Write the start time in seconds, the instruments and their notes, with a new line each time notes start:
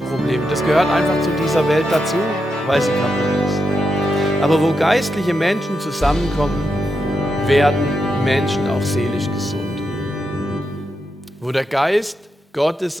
Already playing: tuba C2, trombone section C3 E3, pipe organ E3 G3 C4 C5
0.18 tuba D2, trombone section A2 F#3, pipe organ D3 F#3 D4 A4, timpani D3, french horn section D4, trumpet section D5
1.40 french horn section A3, trumpet section A4
1.82 trombone section A2 F#3, french horn section A3, trumpet section A4
2.28 french horn section F#3, trumpet section F#4
2.50 french horn section A3, trumpet section A4
2.71 tuba G1, timpani G2, trombone section B2 G3, pipe organ G3 B4, french horn section B3, trumpet section B4
3.69 trombone section B2 G3, french horn section G3, trumpet section G4
6.01 tuba G1, timpani G2, trombone section B2 G3, pipe organ D3 G3 D4 B4, french horn section G3, trumpet section G4, concert bass drum, crash
6.07 timpani G2
6.13 timpani G2
6.20 timpani G2
6.27 timpani G2
6.33 timpani G2
6.40 timpani G2
6.46 timpani G2
6.53 timpani G2
6.59 timpani G2
6.65 timpani G2
6.72 timpani G2
6.78 timpani G2
6.84 timpani G2
6.91 timpani G2
6.98 timpani G2
7.04 timpani G2
7.11 timpani G2
7.17 timpani G2
7.24 timpani G2
7.31 timpani G2
7.37 timpani G2
7.44 timpani G2
7.50 timpani G2
7.57 timpani G2
7.64 timpani G2
7.69 timpani G2
7.75 timpani G2
7.82 timpani G2
7.88 timpani G2
7.94 timpani G2
8.01 timpani G2
8.08 timpani G2
8.14 timpani G2
8.21 timpani G2
8.28 timpani G2
8.34 timpani G2
8.41 timpani G2
8.47 timpani G2
8.54 timpani G2
8.60 timpani G2
8.67 timpani G2
8.74 timpani G2
8.80 timpani G2
8.86 timpani G2
8.93 timpani G2
8.99 timpani G2
9.06 timpani G2
9.13 timpani G2
9.19 timpani G2
9.26 timpani G2
9.33 timpani G2
9.40 timpani G2
9.46 timpani G2
9.53 timpani G2
9.59 timpani G2
9.65 timpani G2
9.72 timpani G2
9.79 timpani G2
9.86 timpani G2
9.92 timpani G2
9.99 timpani G2
10.05 timpani G2
10.13 timpani G2
10.19 timpani G2
10.26 timpani G2
10.32 timpani G2
10.39 timpani G2
10.44 timpani G2
10.51 timpani G2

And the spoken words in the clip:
Probleme. Das gehört einfach zu dieser Welt dazu, weil sie kaputt ist. Aber wo geistliche Menschen zusammenkommen, werden Menschen auch seelisch gesund. Wo der Geist Gottes